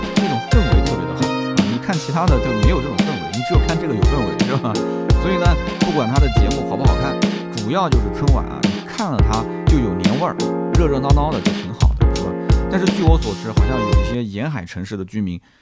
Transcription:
0.00 0.44 F3 medium
0.00 0.44 A#3 medium
0.00 0.45 C#4 medium
0.00 0.45 G#4 loud
0.00 0.12 C5 loud
0.00 snare soft
0.16 0.48 G5 medium
0.16 snare loud
0.16 closed hi-hat medium
0.51 0.74 G#3 loud
0.51 0.74 F4 loud
0.51 0.74 C5 loud
0.51 0.83 F5 loud
0.51 kick medium
0.51 closed hi-hat medium
0.71 0.86 F3 loud
0.71 0.86 A#3 medium
0.71 0.87 C#4 medium
0.71 0.87 G#4 loud
0.71 kick medium
0.85 1.18 C3 medium
0.85 1.19 C4 medium
0.85 1.19 D#4 medium
0.85 1.20 A#4 loud
0.85 closed hi-hat medium
1.20 2.20 C3 medium
1.20 2.20 C4 medium
1.20 2.21 D#4 medium
1.20 2.21 A#4 loud
1.20 1.40 D#5 medium
1.20 closed hi-hat medium
1.57 snare loud
1.57 closed hi-hat medium
1.93 open hi-hat medium
2.27 3.26 F3 medium
2.27 3.27 D#4 medium
2.27 3.27 G4 medium
2.27 3.28 G#4 loud
2.27 2.94 C5 loud
2.27 kick loud
2.27 closed hi-hat medium
2.63 kick medium
2.63 closed hi-hat medium
2.98 3.30 G5 medium
2.98 snare loud
2.98 closed hi-hat medium
3.33 3.66 F5 medium
3.33 closed hi-hat medium
3.54 4.00 F3 medium
3.54 4.01 D#4 medium
3.54 4.01 G4 medium
3.54 4.02 G#4 loud
3.54 kick medium
3.69 closed hi-hat medium
4.02 4.72 F3 medium
4.02 4.74 D#4 medium
4.02 4.75 G4 medium
4.02 4.75 G#4 loud
4.02 4.23 D#5 medium
4.02 kick medium
4.02 closed hi-hat medium
4.39 snare loud
4.39 closed hi-hat medium
4.73 5.07 F3 medium
4.73 5.08 A#3 medium
4.73 5.08 C#4 medium
4.73 5.09 G#4 loud
4.73 closed hi-hat medium
5.08 6.08 F3 medium
5.08 6.09 A#3 medium
5.08 6.09 C#4 medium
5.08 6.10 G#4 loud
5.08 5.77 C5 loud
5.08 kick loud
5.08 closed hi-hat medium
5.45 kick medium
5.45 closed hi-hat medium
5.67 snare soft
5.80 6.12 G5 medium
5.80 snare loud
5.80 closed hi-hat medium
6.16 6.48 F5 medium
6.16 kick medium
6.16 closed hi-hat medium
6.36 6.82 F3 medium
6.36 6.83 A#3 medium
6.36 6.83 C#4 medium
6.36 6.84 G#4 loud
6.36 kick loud
6.51 closed hi-hat medium
6.84 7.84 F3 loud
6.84 7.85 A#3 medium
6.84 7.85 C#4 medium
6.84 7.86 G#4 loud
6.84 7.05 D#5 medium
6.84 kick medium
6.84 closed hi-hat medium
7.22 snare loud
7.22 closed hi-hat medium
7.57 closed hi-hat medium
7.92 8.91 F3 medium
7.92 8.92 D#4 medium
7.92 8.92 G4 medium
7.92 8.93 G#4 loud
7.92 kick loud
7.92 closed hi-hat medium
8.28 kick medium
8.28 closed hi-hat medium
8.63 snare loud
8.63 closed hi-hat medium
8.98 closed hi-hat medium
9.18 9.65 F3 medium
9.18 9.66 D#4 medium
9.18 9.66 G4 medium
9.18 9.67 G#4 loud
9.18 kick loud
9.33 closed hi-hat medium
9.67 10.37 F3 medium
9.67 10.39 D#4 medium
9.67 10.40 G4 medium
9.67 10.40 G#4 medium
9.67 kick medium
9.67 closed hi-hat medium
10.04 snare loud
10.04 closed hi-hat medium
10.38 10.71 F3 medium
10.38 10.72 A#3 medium
10.38 10.73 C#4 medium
10.38 10.73 G#4 loud
10.38 closed hi-hat medium
10.73 11.73 F3 medium
10.73 11.73 A#3 medium
10.73 11.74 C#4 medium
10.73 11.74 G#4 medium
10.73 kick loud
10.73 closed hi-hat medium
11.10 kick medium
11.10 closed hi-hat medium
11.32 snare soft
11.45 snare loud
11.45 closed hi-hat medium
11.80 kick medium
11.80 closed hi-hat medium
12.00 12.47 F3 medium
12.00 12.48 A#3 medium
12.00 12.48 C#4 medium
12.00 12.49 G#4 loud
12.00 kick medium
12.16 closed hi-hat medium
12.49 13.49 F3 loud
12.49 13.49 A#3 medium
12.49 13.50 C#4 medium
12.49 13.50 G#4 loud
12.49 kick medium
12.49 closed hi-hat medium
12.87 snare loud
12.87 closed hi-hat medium
13.07 kick medium
13.22 open hi-hat medium
13.56 14.14 F3 medium
13.56 14.14 D#4 medium
13.56 14.14 G4 medium
13.56 14.14 G#4 loud
13.56 14.14 C5 loud
13.56 kick loud
13.56 closed hi-hat medium
13.92 kick medium
13.92 closed hi-hat medium

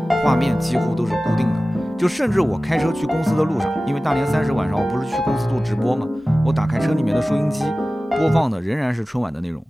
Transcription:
0.00 0.12 E3 medium
0.00 0.12 F3 soft
0.00 0.12 G3 soft
0.00 0.12 A3 medium
0.00 0.12 G5 medium
0.10 0.72 A4 medium
0.10 0.74 F5 loud
0.26 0.69 C2 medium
0.26 0.69 E3 medium
0.75 1.11 E3 medium
0.75 1.11 F3 soft
0.75 1.12 G3 soft
0.75 1.12 A3 medium
0.75 0.85 A4 medium
0.75 0.83 F5 medium
1.10 1.73 C5 medium
1.10 1.72 A5 medium
1.25 1.70 A1 medium
1.25 1.69 A2 medium
1.75 2.12 G3 soft
1.75 2.12 A3 soft
1.75 2.12 C4 medium
2.27 2.70 D2 medium
2.75 3.12 F#3 medium
2.75 3.12 A#3 soft
2.75 3.12 C4 soft
2.75 3.13 D4 medium
2.75 2.85 A#4 medium
2.75 2.83 F#5 medium
3.09 3.58 A#4 medium
3.09 3.62 F5 medium
3.26 3.70 G2 medium
3.60 4.08 A#4 medium
3.60 4.12 G5 medium
3.75 4.12 G3 medium
3.75 4.12 A#3 soft
3.75 4.13 F4 medium
4.10 4.73 A4 medium
4.10 4.72 F5 medium
4.27 4.70 D2 medium
4.27 4.71 D3 medium
4.76 5.12 G3 soft
4.76 5.13 A#3 soft
4.76 5.13 F4 medium
4.76 5.09 A#4 medium
4.76 5.12 G5 medium
5.12 5.74 C5 medium
5.12 5.73 G#5 medium
5.27 5.70 A#1 medium
5.78 6.13 G#3 medium
5.78 6.13 A#3 soft
5.78 6.13 C4 soft
5.78 6.14 C#4 medium
6.27 6.70 D#2 medium
6.76 7.13 E3 soft
6.76 7.13 G3 soft
6.76 7.13 C#4 soft
6.76 7.13 D#4 medium
6.76 6.86 G4 medium
6.76 6.84 E5 medium
7.12 7.59 G4 medium
7.12 7.58 D#5 medium
7.28 7.71 G#2 medium
7.61 8.09 A#4 medium
7.61 8.07 G5 medium
7.77 8.13 G#3 medium
7.77 8.13 A#3 soft
7.77 8.13 C4 soft
7.77 8.14 G4 medium
8.11 8.42 G#4 medium
8.11 8.42 F5 medium
8.27 8.42 D#2 medium

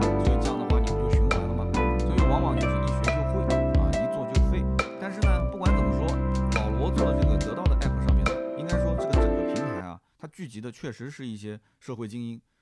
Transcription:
0.00 0.22 G1 loud
0.00 1.17 F3 medium
0.00 1.73 G3 loud
0.00 1.74 B3 medium
0.00 0.25 B3 medium
0.00 1.75 D4 medium
0.00 0.25 E4 medium
0.00 1.77 F4 medium
0.00 0.03 A4 loud
0.00 1.17 A4 medium
0.00 cross-stick soft
0.00 closed hi-hat medium
0.25 0.44 A1 medium
0.25 0.44 B3 medium
0.25 0.44 F4 medium
0.25 kick medium
0.25 closed hi-hat soft
0.45 0.69 D4 medium
0.45 0.69 G4 medium
0.45 closed hi-hat medium
0.70 1.97 E4 medium
0.70 1.97 A4 medium
0.70 kick loud
0.87 1.29 G1 medium
0.87 closed hi-hat medium
1.13 kick medium
1.31 1.73 F1 loud
1.31 cross-stick loud
1.31 closed hi-hat medium
1.73 2.16 B1 medium
1.73 2.05 G3 medium
1.73 2.05 B3 medium
1.73 2.06 D4 medium
1.73 2.06 F4 medium
1.73 2.19 B4 medium
1.73 closed hi-hat medium
1.77 2.07 A4 medium
2.00 closed hi-hat soft
2.18 3.70 C2 loud
2.18 3.03 G3 loud
2.18 3.03 C4 loud
2.18 3.04 D4 medium
2.18 3.04 E4 loud
2.18 2.57 C5 loud
2.18 kick loud
2.18 closed hi-hat medium
2.22 3.05 C5 loud
2.57 2.62 E5 medium
2.57 closed hi-hat medium
2.63 3.06 D5 loud
2.87 closed hi-hat soft
3.04 3.49 E5 loud
3.04 cross-stick loud
3.04 closed hi-hat medium
3.47 4.63 G3 medium
3.47 4.64 C4 medium
3.47 4.64 D4 medium
3.47 4.65 E4 medium
3.47 3.93 E5 loud
3.47 closed hi-hat medium
3.52 4.65 G4 medium
3.75 3.92 D2 medium
3.75 kick medium
3.93 5.23 E5 loud
3.93 closed hi-hat medium
4.35 4.77 C2 medium
4.35 kick medium
4.35 closed hi-hat medium
4.79 cross-stick loud
4.79 closed hi-hat medium
5.22 5.47 B1 medium
5.22 5.64 D5 medium
5.22 kick loud
5.22 closed hi-hat medium
5.66 7.18 C2 loud
5.66 6.51 G3 medium
5.66 6.51 C4 medium
5.66 6.52 D4 medium
5.66 6.52 E4 medium
5.66 8.67 C5 medium
5.66 kick loud
5.66 closed hi-hat medium
5.70 6.53 C5 loud
6.09 closed hi-hat medium
6.35 closed hi-hat soft
6.52 cross-stick loud
6.52 closed hi-hat medium
6.96 8.12 G3 medium
6.96 8.12 C4 medium
6.96 8.13 D4 medium
6.96 7.85 E4 medium
6.96 closed hi-hat medium
7.00 7.85 C5 medium
7.22 7.39 D2 medium
7.22 kick medium
7.41 closed hi-hat medium
7.66 kick loud
7.82 8.25 C2 medium
7.82 closed hi-hat medium
8.09 kick medium
8.26 8.69 E4 medium
8.26 8.69 C5 medium
8.26 cross-stick loud
8.26 closed hi-hat medium
8.69 8.95 B1 medium
8.69 8.96 D5 medium
8.69 closed hi-hat medium
8.98 9.38 G4 medium
8.98 9.38 E5 medium
9.13 9.81 F3 loud
9.13 9.81 C4 loud
9.13 9.81 D4 loud
9.13 9.81 E4 loud
9.13 kick loud
9.13 closed hi-hat medium
9.18 9.81 A4 loud
9.56 closed hi-hat medium

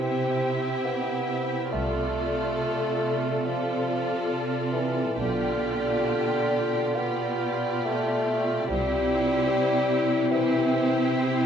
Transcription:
0.00 1.68 C3 soft
0.00 0.87 C4 medium
0.00 1.68 E4 soft
0.00 1.68 G4 soft
0.00 1.69 G4 soft
0.00 1.68 C5 soft
0.00 1.68 E5 soft
0.86 1.71 B3 medium
1.71 2.55 C2 soft
1.71 5.13 C3 soft
1.71 3.47 A3 medium
1.71 3.42 F4 soft
1.71 5.00 F4 soft
1.71 3.44 A4 soft
1.71 5.00 D5 soft
1.71 3.44 D5 soft
3.45 4.30 F3 medium
3.45 5.14 F4 soft
3.45 5.15 A4 soft
3.45 5.14 D5 soft
4.72 5.20 E3 medium
5.16 6.00 B1 soft
5.16 8.66 B2 soft
5.16 6.97 D3 medium
5.16 9.47 F4 soft
5.16 6.94 F4 medium
5.16 6.95 G4 soft
5.16 6.93 D5 soft
5.16 8.66 D5 soft
6.95 7.86 B3 medium
6.95 8.66 F4 soft
6.95 8.66 G4 soft
6.95 8.65 D5 medium
7.85 8.66 A3 medium
8.67 9.48 C2 soft
8.67 11.46 C3 medium
8.67 10.33 G3 medium
8.67 10.32 E4 medium
8.67 11.46 C5 medium
8.71 10.30 G4 soft
8.71 10.33 C5 medium
9.51 11.46 E4 soft
10.31 11.14 E3 medium
10.31 11.46 E4 medium
10.31 11.46 G4 soft
10.31 11.46 C5 medium

